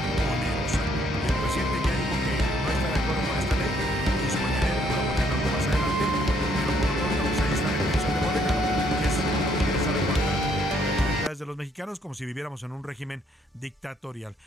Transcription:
Already playing: fingered electric bass G1, distorted electric guitar G2 D#3 G3 A#3 D#4, clean electric guitar G3 A#3 D#4 G4, string section D#4 G4 A#4 A5, felt piano D5, violin G5
0.04 floor tom
0.16 fingered electric bass G1, distorted electric guitar G2 D#3 G3 A#3 D#4, clean electric guitar A#3, felt piano D#5, violin F5, kick, snare
0.45 fingered electric bass G1, clean electric guitar D#4, felt piano D#5, floor tom
0.73 fingered electric bass D2, distorted electric guitar G2 D#3 G3 A#3 D#4, clean electric guitar G4, kick, snare, mid tom
0.87 floor tom
1.00 distorted electric guitar G2 D#3 G3 A#3 D#4, clean electric guitar A#3, felt piano A#4
1.14 mid tom
1.28 fingered electric bass C2, clean electric guitar C3, distorted electric guitar C3 G3 C4 D#4, felt piano C5, string section C5 G5, violin C6, kick, snare, floor tom, crash
1.56 fingered electric bass C2, clean electric guitar G4, snare
1.84 fingered electric bass C2, distorted electric guitar C3 G3 C4 D#4, clean electric guitar C4, felt piano D#5, violin A#5, kick, snare, floor tom
2.11 fingered electric bass C2, distorted electric guitar C3 G3 C4 D#4, clean electric guitar D#3, snare
2.25 floor tom
2.39 fingered electric bass C2, distorted electric guitar C3 G3 C4 D#4, clean electric guitar A#3, felt piano D#5, violin A5, kick, snare
2.67 fingered electric bass C2, clean electric guitar C4, felt piano C5, snare, floor tom
2.95 fingered electric bass C2, distorted electric guitar C3 G3 C4 D#4, clean electric guitar G4, violin G5, kick, snare
3.10 floor tom
3.23 fingered electric bass C2, distorted electric guitar C3 G3 C4 D#4, clean electric guitar A#3, felt piano D#5, snare
3.38 mid tom
3.51 fingered electric bass C2, distorted electric guitar C3 G3 C4 D#4, clean electric guitar C3, felt piano A#4, violin A#5, kick, snare, floor tom
3.78 fingered electric bass G1, clean electric guitar G4, snare
4.06 fingered electric bass G2, distorted electric guitar C3 G3 C4 D#4, clean electric guitar C4, felt piano C5, kick, snare, floor tom
4.34 fingered electric bass C2, distorted electric guitar C3 G3 C4 D#4, clean electric guitar D#3, violin A5, snare
4.49 floor tom
4.61 fingered electric bass C2, distorted electric guitar C3 G3 C4 D#4, clean electric guitar A#3, felt piano D#5, violin G5, kick, snare
4.89 fingered electric bass C2, clean electric guitar C4, felt piano D#5, snare, floor tom
5.17 fingered electric bass C#2, distorted electric guitar C3 G3 C4 D#4, clean electric guitar G4, violin D#5, kick, snare
5.32 floor tom
5.44 distorted electric guitar C3 G3 C4 D#4, clean electric guitar A#3, felt piano A#4, snare
5.59 mid tom
5.72 fingered electric bass D2, distorted electric guitar D3 F#3 A3 D4, clean electric guitar D3, string section A3 D4 F#5, felt piano A4, violin C6, kick, snare, floor tom
5.87 snare
6.00 fingered electric bass D2, clean electric guitar F#4, snare
6.14 snare
6.28 fingered electric bass D2, distorted electric guitar D3 F#3 A3 D4, clean electric guitar C4, felt piano C5, violin A#5, kick, snare, floor tom
6.41 snare
6.55 fingered electric bass D2, distorted electric guitar D3 F#3 A3 D4, clean electric guitar D3, snare
6.68 snare, floor tom
6.83 fingered electric bass D2, distorted electric guitar D3 F#3 A3 D4, clean electric guitar A3, felt piano C5, violin A5, kick, snare
6.96 snare
7.10 fingered electric bass D2, clean electric guitar C4, felt piano A4, snare, floor tom
7.24 snare
7.38 fingered electric bass D2, distorted electric guitar D3 F#3 A3 D4, clean electric guitar F#4, kick, snare
7.52 snare, floor tom
7.65 fingered electric bass D2, distorted electric guitar D3 F#3 A3 D4, clean electric guitar A3, felt piano C5, snare
7.80 snare, mid tom
7.93 fingered electric bass D2, distorted electric guitar D3 F#3 A3 D4, clean electric guitar D3, felt piano A4, violin F#5, kick, snare, floor tom
8.08 snare
8.21 fingered electric bass A1, clean electric guitar F#4, snare, mid tom
8.35 snare
8.49 fingered electric bass A2, distorted electric guitar D3 F#3 A3 D4, clean electric guitar C4, felt piano D5, kick, snare, floor tom
8.64 snare
8.76 fingered electric bass D2, distorted electric guitar D3 F#3 A3 D4, clean electric guitar D3, snare
8.91 snare, floor tom
9.04 fingered electric bass D2, distorted electric guitar D3 F#3 A3 D4, clean electric guitar A3, felt piano F#5, kick, snare
9.18 snare
9.26 snare
9.31 fingered electric bass D2, clean electric guitar C4, felt piano F#5, snare, floor tom
9.39 snare
9.46 snare
9.54 snare
9.60 fingered electric bass F#1, distorted electric guitar D3 F#3 A3 D4, clean electric guitar F#4, kick, snare, mid tom
9.67 snare
9.74 snare, floor tom
9.81 snare
9.87 distorted electric guitar D3 F#3 A3 D4, clean electric guitar A3, felt piano C5, snare
9.95 snare
10.02 snare, mid tom
10.08 snare
10.14 fingered electric bass G1, distorted electric guitar G2 D3 G3 A#3 D4, clean electric guitar G2, string section D4 G4 G5, felt piano A#4, kick, crash
10.19 violin G5
10.43 fingered electric bass G1, clean electric guitar D3, ride
10.56 distorted electric guitar G3 A#3 D4, snare
10.70 fingered electric bass G1, distorted electric guitar G2 D3 G3 A#3 D4, clean electric guitar A#3, felt piano D5, violin A#5, ride
10.84 distorted electric guitar G3 A#3 D4
10.97 fingered electric bass G1, clean electric guitar D4, muted distorted electric guitar stroke, kick, ride
11.11 distorted electric guitar G3 A#3 D4

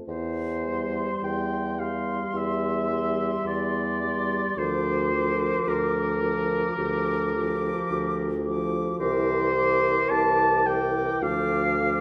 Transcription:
0.08 bassoon E2, oboe C5
0.66 french horn G3, clarinet G4, flute C6
1.23 bassoon E2, oboe G5
1.79 french horn G3, clarinet G4, oboe F5, flute C6
2.34 bassoon E2, oboe E5
2.90 french horn G3, clarinet G4, flute C6
3.45 bassoon E2, oboe D5
4.03 french horn G3, clarinet G4, flute C6
4.57 bassoon D2, french horn F3, clarinet A#4, oboe C5, flute D6
5.13 french horn F3, clarinet A#4, flute D6
5.67 bassoon D2, oboe A#4
6.22 french horn F3, clarinet A#4, flute D6
6.78 bassoon D2, french horn F3, clarinet G4, flute D6
7.35 french horn F3, clarinet G4, flute D6
7.90 bassoon D2
8.45 french horn F3, clarinet G4, flute D6
9.00 bassoon C2, french horn E3, clarinet A#4, oboe C5, flute D6
9.55 french horn E3, clarinet A#4, flute D6
10.10 bassoon C2, oboe A5
10.66 french horn E3, clarinet A#4, oboe G5, flute D6
11.22 bassoon D2, french horn F3, clarinet A4, oboe F5, flute D6
11.78 french horn F3, clarinet A4, flute D6

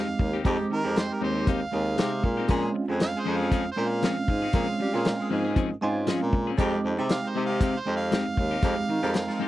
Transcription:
Already playing: tine electric piano G#3 C4 D#4 G4, harmonica F5
0.08 baritone saxophone F2, muted clean electric guitar stroke
0.19 baritone saxophone D#2, muted clean electric guitar stroke, kick
0.33 clean electric guitar C4 D#4 G4
0.44 baritone saxophone F2, horn section G3 G#3 D#4 G4, tine electric piano G#3 C4 D#4 G4, clean electric guitar G#3 C4 D#4 G4, kick, closed hi-hat
0.59 baritone saxophone F2, muted clean electric guitar stroke
0.70 baritone saxophone D#3, harmonica A#4, muted clean electric guitar stroke
0.83 baritone saxophone F2, horn section G3 G#3 D#4 G4, tine electric piano G#3 C4 D#4 G4, muted clean electric guitar stroke
0.96 harmonica C5, muted clean electric guitar stroke, snare, closed hi-hat
1.09 horn section G3 G#3 D#4 G4, harmonica A#4
1.21 baritone saxophone D#2, clean electric guitar G#3 C4 D#4 G4, harmonica C5
1.35 clean electric guitar C4 D#4 G4
1.47 clean electric guitar G#3 C4 D#4 G4, harmonica F5, kick, closed hi-hat
1.61 muted clean electric guitar stroke
1.72 baritone saxophone D#2, tine electric piano G#3 C4 D#4 G#4, muted clean electric guitar stroke
1.98 baritone saxophone C3, clean electric guitar G#3 C4 D#4 G4, snare, closed hi-hat
2.12 muted clean electric guitar stroke
2.23 baritone saxophone A#2, muted clean electric guitar stroke, kick
2.37 clean electric guitar C4 D#4 G4
2.48 baritone saxophone A#2, clean electric guitar F3 C4 C#4 G#4, tine electric piano G#3 C4 C#4 F4, horn section G#3 C4 C#4 G#4, kick, closed hi-hat
2.63 muted clean electric guitar stroke
2.75 muted clean electric guitar stroke
2.88 baritone saxophone F2, tine electric piano G#3 C4 C#4 F4, horn section G#3 C4 C#4 G#4, muted clean electric guitar stroke
3.00 harmonica F5, muted clean electric guitar stroke, snare, closed hi-hat
3.15 horn section G#3 A#3 G#4
3.20 harmonica C5
3.25 baritone saxophone F2, clean electric guitar F3 C4 C#4 G#4
3.37 clean electric guitar G#4, harmonica F5
3.41 clean electric guitar C4 C#4
3.51 clean electric guitar F3 C4 C#4 G#4, harmonica F5, kick, closed hi-hat
3.65 muted clean electric guitar stroke
3.72 harmonica C5
3.76 baritone saxophone A#2, tine electric piano G#3 C4 C#4 F4, muted clean electric guitar stroke
3.89 harmonica F5
4.02 clean electric guitar F3 C4 C#4 G#4, harmonica F5, snare, closed hi-hat
4.17 baritone saxophone A#2, muted clean electric guitar stroke
4.28 baritone saxophone G#2, muted clean electric guitar stroke, kick
4.42 clean electric guitar C4 C#4 G#4
4.53 baritone saxophone A#2, clean electric guitar F3 C4 C#4 G#4, tine electric piano G#3 C4 C#4 F4, horn section G#3 C4 C#4 G#4, kick, closed hi-hat
4.68 baritone saxophone A#2, muted clean electric guitar stroke
4.79 baritone saxophone G3, muted clean electric guitar stroke
4.93 baritone saxophone A#2, tine electric piano G#3 C4 C#4 F4, horn section G#3 C4 C#4 G#4, muted clean electric guitar stroke
5.05 muted clean electric guitar stroke, snare, closed hi-hat
5.19 horn section G#3 A#3 G#4
5.30 baritone saxophone G#2, clean electric guitar F3 C4 C#4 G#4
5.45 clean electric guitar C4 C#4 G#4
5.56 clean electric guitar F3 C4 C#4 G#4, kick, closed hi-hat
5.71 muted clean electric guitar stroke
5.82 baritone saxophone G#2, tine electric piano G#3 C4 C#4 F4 G#5, muted clean electric guitar stroke
6.07 clean electric guitar F3 C4 C#4 G#4, tine electric piano F5, snare, closed hi-hat
6.21 baritone saxophone A#2, muted clean electric guitar stroke
6.33 muted clean electric guitar stroke, kick
6.47 clean electric guitar C4 C#4 G#4
6.56 baritone saxophone F2, horn section G3 G#3 D#4 G4, tine electric piano G#3 C4 D#4 G4, clean electric guitar G#3 C4 D#4, kick, closed hi-hat
6.61 clean electric guitar G4
6.73 muted clean electric guitar stroke
6.84 baritone saxophone F2, muted clean electric guitar stroke
6.97 baritone saxophone C3, horn section G3 G#3 D#4 G4, tine electric piano G#3 C4 D#4 G4, muted clean electric guitar stroke
7.09 harmonica F5, muted clean electric guitar stroke, snare, closed hi-hat
7.22 horn section D#3 G#3 D#4
7.29 harmonica C5
7.35 baritone saxophone C3, clean electric guitar G#3 C4 D#4 G4
7.46 clean electric guitar G4, harmonica F5
7.51 clean electric guitar C4 D#4
7.61 clean electric guitar G#3 C4 D#4 G4, harmonica F5, kick, closed hi-hat
7.75 muted clean electric guitar stroke
7.79 harmonica C5
7.85 baritone saxophone F2, tine electric piano G#3 C4 D#4 G4, muted clean electric guitar stroke
7.97 harmonica F5
8.11 clean electric guitar G#3 C4 D#4 G4, harmonica F5, snare, closed hi-hat
8.26 baritone saxophone F2, muted clean electric guitar stroke
8.37 baritone saxophone D#2, muted clean electric guitar stroke, kick
8.51 clean electric guitar C4 D#4 G4
8.62 baritone saxophone F2, horn section G3 G#3 D#4 G4, tine electric piano G#3 C4 D#4 G4, clean electric guitar G#3 C4 D#4 G4, kick, closed hi-hat
8.77 baritone saxophone F2, muted clean electric guitar stroke
8.88 baritone saxophone D#3, muted clean electric guitar stroke
9.01 baritone saxophone F2, horn section G3 G#3 D#4 G4, tine electric piano G#3 C4 D#4 A#4, muted clean electric guitar stroke
9.14 muted clean electric guitar stroke, snare, closed hi-hat
9.27 horn section F3 G#3 D#4 F4, snare
9.39 clean electric guitar G#3 C4 D#4 G4

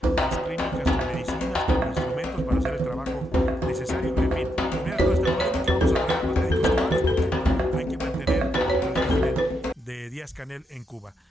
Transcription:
0.03 bombo rim, bombo low, cowbell, djembe slap, djembe bass, low conga
0.17 bombo rim, djembe slap, djembe tone
0.31 cowbell, djembe slap, high conga
0.44 cowbell, djembe slap
0.58 djembe slap
0.72 cowbell, high conga, djembe tone
0.86 bombo low, djembe slap, djembe bass, low conga
0.99 bombo rim, cowbell, djembe slap
1.14 cowbell, high conga
1.28 djembe slap, djembe tone
1.41 bombo rim, cowbell, djembe slap
1.55 djembe slap
1.68 bombo rim, bombo low, cowbell, djembe slap, low conga, djembe bass
1.82 bombo rim, djembe tone
1.96 cowbell, djembe slap, high conga
2.10 cowbell, djembe slap
2.24 djembe slap
2.38 cowbell, djembe tone, high conga
2.51 bombo low, djembe bass, low conga
2.65 bombo rim, cowbell, djembe slap
2.79 cowbell, high conga
2.92 djembe tone
3.06 bombo rim, cowbell, djembe slap
3.21 high conga
3.34 bombo low, cowbell, djembe tone, djembe bass, low conga
3.47 bombo rim, djembe tone, high conga
3.62 bombo rim, cowbell, high conga, djembe tone
3.76 cowbell, djembe slap
3.89 bombo rim, djembe slap, high conga, djembe tone
4.03 cowbell, djembe tone, high conga
4.17 bombo rim, bombo low, high conga, djembe tone, djembe bass, low conga
4.30 bombo rim, cowbell, djembe slap, djembe tone
4.44 cowbell, low conga
4.58 bombo rim, djembe slap, djembe tone, low conga
4.72 cowbell, djembe slap, high conga
4.86 djembe slap, high conga
4.92 balafon E5
4.99 balafon C#5, bombo rim, bombo low, cowbell, djembe slap, low conga, djembe bass
5.14 djembe tone, djembe bass
5.25 balafon B4, cowbell, djembe slap, high conga
5.40 balafon C#5, cowbell, djembe slap
5.54 djembe slap, djembe tone
5.68 balafon B4, cowbell, high conga, djembe tone, djembe bass
5.81 balafon A4, bombo low, low conga, djembe bass
5.95 bombo rim, cowbell, djembe slap
6.08 balafon B4, cowbell, djembe slap, high conga
6.22 djembe tone
6.36 bombo rim, cowbell, djembe slap, djembe bass
6.50 balafon A4, high conga, djembe bass
6.63 balafon A4, bombo rim, bombo low, cowbell, djembe slap, low conga, djembe bass
6.77 bombo rim, djembe slap, djembe tone
6.91 balafon B4, cowbell, high conga, djembe tone
7.04 balafon A4, cowbell, djembe slap, djembe bass
7.17 djembe slap, djembe bass
7.32 cowbell, djembe slap, djembe tone, high conga
7.45 bombo low, djembe slap, djembe bass, low conga
7.59 bombo rim, cowbell, djembe slap, djembe tone
7.73 cowbell, high conga
7.87 djembe tone
8.00 bombo rim, cowbell, djembe slap
8.14 high conga
8.27 balafon C#5, bombo rim, bombo low, cowbell, djembe slap, low conga, djembe bass
8.41 bombo rim, djembe tone
8.54 balafon B4, cowbell, djembe slap, high conga
8.61 djembe slap
8.68 balafon C#5, cowbell, djembe slap, djembe tone
8.75 djembe tone
8.82 djembe slap
8.95 balafon B4, cowbell, djembe slap, djembe tone, high conga
9.02 djembe slap
9.09 balafon A4, bombo low, djembe tone, low conga, djembe bass
9.16 djembe tone
9.23 bombo rim, cowbell, djembe slap
9.36 balafon B4, cowbell, high conga
9.50 djembe tone
9.64 bombo rim, cowbell, djembe slap

